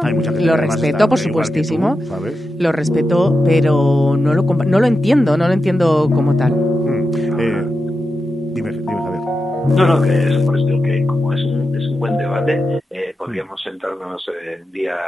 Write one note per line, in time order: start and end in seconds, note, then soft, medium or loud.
0.02 1.16 D#3 medium
0.02 1.17 A#3 medium
0.02 1.18 F4 medium
0.08 1.19 F#4 medium
0.08 1.19 C#5 medium
2.83 3.15 D#3 medium
2.83 3.16 A#3 medium
2.83 3.17 F4 medium
2.89 3.18 F#4 medium
2.89 3.19 A#4 medium
3.24 4.37 C#3 medium
3.24 4.38 A#3 medium
3.24 4.39 D#4 medium
3.30 4.40 F4 medium
3.30 4.40 C#5 medium
6.05 6.36 C#3 medium
6.05 6.37 A#3 medium
6.05 6.38 D#4 medium
6.10 6.39 F4 medium
6.10 6.40 D#5 medium
6.45 7.57 D#3 medium
6.45 7.58 A#3 medium
6.45 7.59 F4 medium
6.50 7.60 F#4 medium
6.50 7.60 C#5 medium
8.88 9.25 F5 medium
8.88 9.25 A#5 medium
9.27 9.51 C#5 medium
9.27 9.51 F#5 medium
9.53 9.91 A#4 soft
9.53 9.90 D#5 medium
9.64 10.77 C#3 medium
9.64 10.78 A#3 medium
9.64 10.78 D#4 medium
9.69 10.79 F4 medium
9.69 10.80 C#5 medium
12.08 12.32 C5 medium
12.08 12.32 F5 medium
12.34 12.46 A#4 medium
12.34 12.46 D#5 medium
12.46 12.80 D#4 medium
12.46 12.72 F4 medium
12.46 12.72 C5 medium
12.73 12.80 F4 soft
12.73 12.80 A#4 medium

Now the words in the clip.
Hay mucha gente lo que respeto, está por supuestísimo. tú, ¿sabes? Lo respeto, pero no lo, compa- no lo entiendo, no lo entiendo como tal. Hmm. Eh, dime, dime, Javier. No, no, que eso por eso digo que como es un, es un buen debate, eh, podríamos sentarnos eh, un día